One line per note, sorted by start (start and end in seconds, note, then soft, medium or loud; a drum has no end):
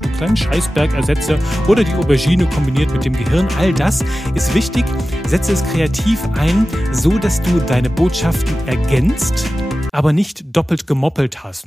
0.00 5.95 C3 medium
0.00 1.74 E3 medium
0.00 1.74 A3 medium
0.00 0.28 C4 medium
0.00 0.28 E4 medium
0.00 kick loud
0.00 closed hi-hat medium
0.04 0.29 A4 medium
0.16 closed hi-hat medium
0.29 0.69 A1 medium
0.29 closed hi-hat medium
0.41 0.65 C4 medium
0.41 0.66 E4 medium
0.41 0.66 F#4 loud
0.41 kick medium
0.41 closed hi-hat medium
0.53 snare medium
0.53 clap loud
0.53 closed hi-hat medium
0.66 closed hi-hat soft
0.78 1.19 A1 medium
0.78 1.03 C4 medium
0.78 1.03 E4 medium
0.78 1.03 A4 loud
0.78 kick loud
0.78 closed hi-hat medium
0.91 closed hi-hat medium
1.03 kick loud
1.03 closed hi-hat medium
1.15 1.24 C4 medium
1.15 1.24 E4 medium
1.15 1.24 A4 loud
1.15 closed hi-hat medium
1.28 1.69 A1 medium
1.28 1.76 C4 medium
1.28 1.76 E4 medium
1.28 1.77 F#4 medium
1.28 kick medium
1.28 closed hi-hat medium
1.40 closed hi-hat medium
1.52 snare loud
1.52 clap loud
1.52 closed hi-hat medium
1.65 closed hi-hat medium
1.77 1.98 C2 loud
1.77 5.95 G3 medium
1.77 2.27 C4 medium
1.77 2.27 E4 medium
1.77 5.95 E4 medium
1.77 2.27 G4 loud
1.77 closed hi-hat medium
1.90 closed hi-hat medium
2.02 kick loud
2.02 closed hi-hat medium
2.14 closed hi-hat medium
2.27 2.67 C2 medium
2.27 closed hi-hat medium
2.39 2.64 C4 medium
2.39 2.64 E4 medium
2.39 2.64 G4 loud
2.39 kick medium
2.39 closed hi-hat medium
2.52 snare medium
2.52 clap loud
2.52 closed hi-hat medium
2.64 closed hi-hat soft
2.76 3.17 C2 medium
2.76 3.01 C4 medium
2.76 3.01 E4 medium
2.76 3.01 G4 medium
2.76 kick loud
2.76 closed hi-hat medium
2.89 closed hi-hat medium
3.01 kick medium
3.01 closed hi-hat loud
3.13 3.22 C4 medium
3.13 3.22 E4 medium
3.13 3.22 G4 loud
3.13 closed hi-hat medium
3.26 3.67 C2 medium
3.26 3.75 C4 medium
3.26 3.75 E4 medium
3.26 3.75 G4 medium
3.26 kick loud
3.26 closed hi-hat medium
3.39 closed hi-hat medium
3.50 snare loud
3.50 clap loud
3.50 closed hi-hat medium
3.63 closed hi-hat medium
3.76 3.96 C2 loud
3.76 closed hi-hat medium
3.88 closed hi-hat medium
4.00 4.25 C4 medium
4.00 4.25 E4 medium
4.00 4.25 G4 medium
4.00 kick loud
4.00 closed hi-hat medium
4.13 closed hi-hat medium
4.25 4.66 C2 medium
4.25 closed hi-hat medium
4.37 4.62 C4 medium
4.37 4.62 E4 medium
4.37 4.62 G4 medium
4.37 kick medium
4.37 closed hi-hat medium
4.50 snare medium
4.50 clap loud
4.50 closed hi-hat medium
4.62 closed hi-hat soft
4.75 5.15 C2 medium
4.75 4.99 C4 medium
4.75 4.99 E4 medium
4.75 5.00 G4 loud
4.75 kick loud
4.75 closed hi-hat medium
4.87 closed hi-hat medium
5.00 kick loud
5.00 closed hi-hat medium
5.12 5.20 C4 medium
5.12 5.20 E4 medium
5.12 5.20 G4 loud
5.12 closed hi-hat medium
5.24 5.65 C2 medium
5.24 5.73 C4 medium
5.24 5.74 E4 medium
5.24 5.74 G4 medium
5.24 kick medium
5.24 closed hi-hat medium
5.37 closed hi-hat medium
5.49 snare loud
5.49 clap loud
5.49 closed hi-hat medium
5.61 closed hi-hat medium
5.74 5.94 C2 loud
5.74 closed hi-hat medium
5.86 closed hi-hat medium
5.98 9.67 E3 medium
5.98 7.95 A3 medium
5.98 6.23 C4 medium
5.98 9.67 C4 medium
5.98 6.23 E4 medium
5.98 6.23 A4 medium
5.98 kick loud
5.98 closed hi-hat medium
6.11 closed hi-hat medium
6.23 6.64 A1 medium
6.23 closed hi-hat medium
6.36 6.61 C4 medium
6.36 6.61 E4 medium
6.36 6.61 A4 loud
6.36 kick medium
6.36 closed hi-hat medium
6.48 snare medium
6.48 clap loud
6.48 closed hi-hat medium
6.61 closed hi-hat soft
6.73 7.14 A1 medium
6.73 6.98 C4 medium
6.73 6.98 E4 medium
6.73 6.98 A4 loud
6.73 kick loud
6.73 closed hi-hat medium
6.85 closed hi-hat medium
6.98 kick medium
6.98 closed hi-hat medium
7.10 7.18 C4 medium
7.10 7.19 E4 medium
7.10 7.19 A4 loud
7.10 closed hi-hat medium
7.22 7.64 A1 medium
7.22 7.72 C4 medium
7.22 7.72 E4 medium
7.22 7.72 A4 medium
7.22 kick medium
7.22 closed hi-hat medium
7.35 closed hi-hat medium
7.47 snare loud
7.47 clap loud
7.47 closed hi-hat medium
7.60 closed hi-hat medium
7.73 7.93 A1 loud
7.73 closed hi-hat medium
7.85 closed hi-hat medium
7.97 9.89 G3 medium
7.97 8.22 C4 medium
7.97 8.22 E4 medium
7.97 8.22 A4 medium
7.97 kick loud
7.97 closed hi-hat medium
8.10 closed hi-hat medium
8.22 8.63 A1 medium
8.22 closed hi-hat medium
8.34 8.59 C4 medium
8.34 8.59 E4 medium
8.34 8.59 G4 loud
8.34 kick medium
8.34 closed hi-hat medium
8.47 snare medium
8.47 clap loud
8.47 closed hi-hat medium
8.59 closed hi-hat soft
8.71 9.12 A1 medium
8.71 8.96 C4 medium
8.71 8.96 E4 medium
8.71 8.96 A4 loud
8.71 kick loud
8.71 closed hi-hat medium
8.84 closed hi-hat medium
8.96 kick loud
8.96 closed hi-hat loud
9.09 9.17 C4 medium
9.09 9.17 E4 medium
9.09 9.17 A4 loud
9.09 closed hi-hat medium
9.21 9.62 A1 medium
9.21 9.69 C4 medium
9.21 9.69 E4 medium
9.21 9.71 C5 medium
9.21 kick medium
9.21 closed hi-hat medium
9.34 closed hi-hat medium
9.45 snare medium
9.45 clap loud
9.45 closed hi-hat medium
9.58 closed hi-hat medium
9.70 9.89 C2 loud
9.70 9.89 C4 medium
9.70 9.89 E4 medium
9.70 9.89 G4 loud
9.70 closed hi-hat medium
9.83 closed hi-hat medium